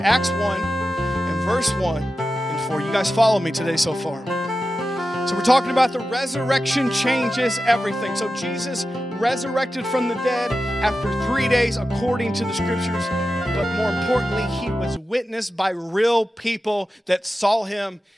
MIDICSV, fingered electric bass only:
0, 0, Header, 1, 2, 480
1, 0, Start_track
1, 0, Tempo, 346821
1, 145, Time_signature, 12, 3, 24, 8
1, 20712, End_track
2, 0, Start_track
2, 0, Title_t, "Fingered electric bass"
2, 0, Program_c, 0, 33
2, 140, Note_on_c, 0, 41, 90
2, 715, Note_off_c, 0, 41, 0
2, 872, Note_on_c, 0, 41, 88
2, 1252, Note_off_c, 0, 41, 0
2, 1359, Note_on_c, 0, 36, 78
2, 1546, Note_off_c, 0, 36, 0
2, 1596, Note_on_c, 0, 41, 98
2, 2166, Note_off_c, 0, 41, 0
2, 2316, Note_on_c, 0, 36, 90
2, 2886, Note_off_c, 0, 36, 0
2, 14549, Note_on_c, 0, 36, 91
2, 15117, Note_off_c, 0, 36, 0
2, 15264, Note_on_c, 0, 36, 98
2, 15644, Note_off_c, 0, 36, 0
2, 15749, Note_on_c, 0, 43, 80
2, 15936, Note_off_c, 0, 43, 0
2, 15978, Note_on_c, 0, 36, 90
2, 16550, Note_off_c, 0, 36, 0
2, 16707, Note_on_c, 0, 43, 94
2, 17276, Note_off_c, 0, 43, 0
2, 17422, Note_on_c, 0, 41, 95
2, 17994, Note_off_c, 0, 41, 0
2, 18154, Note_on_c, 0, 41, 80
2, 18531, Note_off_c, 0, 41, 0
2, 18629, Note_on_c, 0, 36, 81
2, 18817, Note_off_c, 0, 36, 0
2, 18853, Note_on_c, 0, 41, 99
2, 19429, Note_off_c, 0, 41, 0
2, 19588, Note_on_c, 0, 36, 94
2, 20158, Note_off_c, 0, 36, 0
2, 20304, Note_on_c, 0, 36, 95
2, 20712, Note_off_c, 0, 36, 0
2, 20712, End_track
0, 0, End_of_file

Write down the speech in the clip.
Acts 1 and verse 1 and 4. You guys follow me today so far? So, we're talking about the resurrection changes everything. So, Jesus resurrected from the dead after three days, according to the scriptures. But more importantly, he was witnessed by real people that saw him